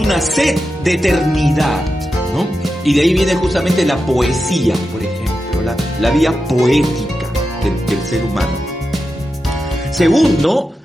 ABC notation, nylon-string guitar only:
X:1
M:4/4
L:1/16
Q:"Swing 16ths" 1/4=115
K:Fphr
V:1 name="Nylon-string guitar"
c2 B4 A2 G4 B3 z | c4 c4 c3 d c4 | =A4 A2 c4 z4 B2 | A2 B4 d2 c2 B4 c2 |
d12 B4 |]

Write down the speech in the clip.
una sed de eternidad, ¿no? Y de ahí viene justamente la poesía, por ejemplo, la, la vía poética del, ser humano. Segundo,